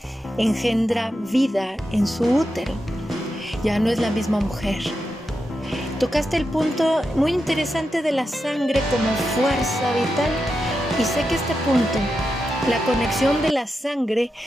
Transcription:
0.04 C2
0.24 C2 C3 G3 C4 E4
0.45 C2 C3 G3 C4 E4
0.90 G2
1.11 C3 G3 C4 E4
1.33 C3 G3 C4 E4
1.78 E2, kick, open hi-hat
1.99 E2 E3 G3 B3 E4
2.21 E2 E3 G3 B3 E4, snare, open hi-hat
2.66 B1, kick, open hi-hat
2.87 E3 G3 B3 E4, kick
3.09 E3 G3 B3 E4, snare, open hi-hat
3.53 E2, kick, open hi-hat
3.75 E2 E3 G3 B3 E4
3.97 E2 E3 G3 B3 E4, snare, open hi-hat
4.40 B1, kick, open hi-hat
4.62 E3 G3 B3 E4, kick
4.84 E3 G3 B3 E4, snare, open hi-hat
5.28 C2, kick, open hi-hat
5.50 C2 C3 G3 C4 E4
5.62 snare
5.71 C2 C3 G3 C4 E4, snare, open hi-hat
6.15 G2, kick, open hi-hat
6.37 C3 G3 C4 E4, kick
6.58 C3 G3 C4 E4, snare, open hi-hat
7.03 D2, kick, open hi-hat
7.23 D2 D3 F#3 A3 D4
7.37 snare
7.46 D2 D3 F#3 A3 D4, snare, open hi-hat
8.10 D3 F#3 A3 D4
8.32 D3 F#3 A3 D4 C5
8.55 D5
8.75 G1 G2 D3 G3 B3 D4 G4 B4 D5 A5, kick, crash
8.97 G3 B3 D4
9.07 E5
9.17 D3 G3 B3 D4, snare, open hi-hat
9.40 G3 B3 D4 F#5
9.51 E1, kick, snare
9.60 G2 D3 G3 B3 D4, kick, open hi-hat
9.82 G3 B3 D4 G5
10.04 G2 D3 G3 B3 D4, snare, open hi-hat
10.24 E1 E2 B2 E3 F#3 B3 E4 F#4 E5 B5, kick
10.47 E1 E3 F#3 B3 E4 F#5, kick, open hi-hat
10.67 F#1 F#3 B3 E4 D5
10.90 E3 F#3 B3 E4 E5, snare, open hi-hat
11.11 F#3 B3 E4
11.22 B1, kick, snare
11.32 E2 E3 F#3 B3 E4, kick, open hi-hat
11.55 F#3 B3 E4
11.75 E3 F#3 B3 E4 E5, snare, open hi-hat
11.97 C2 C3 G3 C4 E4 G4 D5 G5 C6, kick
12.18 C2 C3 G3 C4 E4, kick, open hi-hat
12.40 G3 C4 E4
12.51 A5
12.62 C3 G3 C4 E4, snare, open hi-hat
12.83 G3 C4 E4
12.93 G#1, kick, snare
13.03 G1 G2 D3 G3 B3 D4 B4 G5 A5, kick, open hi-hat
13.26 G3 B3 D4 G5
13.47 G2 D3, open hi-hat

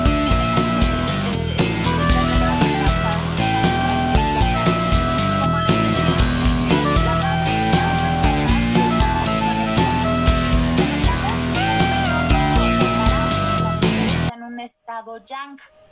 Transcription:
Already playing: E5
0.05 D2 D3, kick, ride
0.31 A#1 A#2, kick, ride
0.57 snare, ride
0.81 E1 E2, kick, ride
1.07 G1 G2, ride
1.33 E1 E2, ride
1.59 A1 A2, snare, ride
1.84 E1 E2 B4, ride
1.99 D5
2.09 E1 E2, kick, crash
2.25 E5
2.35 kick, ride
2.50 A5
2.61 D2 D3, snare, ride
2.75 G5
2.87 E1 E2 E5, kick, ride
3.12 ride
3.37 A1 A2 G5, ride
3.63 E1 E2, snare, ride
3.89 ride
4.15 D2 D3 A5, kick, ride
4.41 A#1 A#2 G5, kick, ride
4.56 E5
4.66 snare, ride
4.92 E1 E2 E5, kick, ride
5.17 G1 G2, ride
5.44 E1 E2, ride
5.68 A1 A2, snare, ride
5.93 E1 E2, snare
6.08 snare
6.18 E1 E2, kick, crash
6.45 kick, ride
6.69 D2 D3 B4, snare, ride
6.85 D5
6.95 E1 E2 E5, kick, ride
7.21 G5, ride
7.46 A1 A2 G5, ride
7.73 E1 E2, snare, ride
7.98 ride
8.23 D2 D3, kick, ride
8.48 A#1 A#2, kick, ride
8.75 A5, snare, ride
8.91 E5
9.00 E1 E2 A5, kick, ride
9.15 A5
9.25 A1 A2 E5, ride
9.41 A5
9.51 A5, ride
9.67 E5
9.76 E1 E2 A5, snare, ride
10.02 E5, ride
10.26 E1 E2, kick, crash
10.53 kick, ride
10.78 D2 D3, snare, ride
11.03 E1 E2, kick, ride
11.29 ride
11.55 A1 A2 G5, ride
11.80 E1 E2, snare, ride
12.05 F5, ride
12.29 D2 D3, kick, ride
12.33 G5
12.56 A#1 A#2 E5, kick, ride
12.81 E5, snare, ride
13.06 E1 E2, kick, ride
13.31 G1 G2, ride
13.57 E1 E2, ride
13.82 A1 A2, snare, ride
14.08 E1 E2, ride

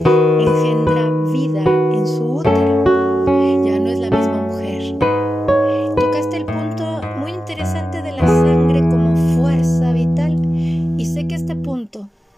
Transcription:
0.05 D#3 F#4 B4
0.47 B4
0.87 B4
1.66 F#4 B4
2.44 F#2 A3 C#4 A4
2.86 F#4
3.27 C#4
4.12 A3 C#4 A4
5.01 G#2 D#4 B4
5.48 C#5
5.97 B4
6.48 A2
7.02 G#2
7.59 F#2
8.20 E2 E3 B3
8.26 E4 G#4

